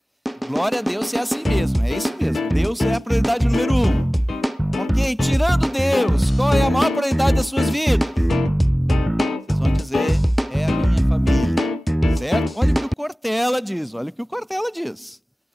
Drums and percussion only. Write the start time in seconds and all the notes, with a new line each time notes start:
0.26 snare
0.42 snare
0.56 snare
0.72 snare
0.86 snare
1.01 snare
1.15 snare
1.31 snare
1.45 kick, closed hi-hat
1.75 kick, closed hi-hat
2.05 snare, closed hi-hat
2.35 closed hi-hat
2.51 kick
2.64 closed hi-hat
2.81 snare
2.95 closed hi-hat
3.10 kick
3.25 snare, closed hi-hat
3.41 kick
3.54 snare, closed hi-hat
3.70 kick
3.84 kick, closed hi-hat
4.14 kick, closed hi-hat
4.44 snare, closed hi-hat
4.73 closed hi-hat
4.89 kick
5.04 closed hi-hat
5.19 snare
5.33 kick, closed hi-hat
5.49 kick
5.63 snare, closed hi-hat
5.93 snare, closed hi-hat
6.08 kick
6.22 kick, closed hi-hat, crash
6.52 kick, closed hi-hat
6.82 snare, closed hi-hat
7.11 closed hi-hat
7.27 kick
7.41 closed hi-hat
7.57 snare
7.71 open hi-hat
7.87 kick
8.01 snare, closed hi-hat
8.17 kick
8.31 snare, closed hi-hat
8.60 kick, closed hi-hat
8.90 kick, closed hi-hat
9.19 snare, closed hi-hat
9.50 closed hi-hat
9.65 kick
9.79 closed hi-hat
9.95 snare
10.08 kick, open hi-hat
10.24 kick
10.38 snare, closed hi-hat
10.68 snare, closed hi-hat
10.84 kick
10.97 kick, closed hi-hat
11.27 kick, closed hi-hat
11.57 snare, closed hi-hat
11.87 closed hi-hat
12.03 kick
12.17 closed hi-hat
12.33 snare
12.47 open hi-hat
12.62 kick
12.76 snare, closed hi-hat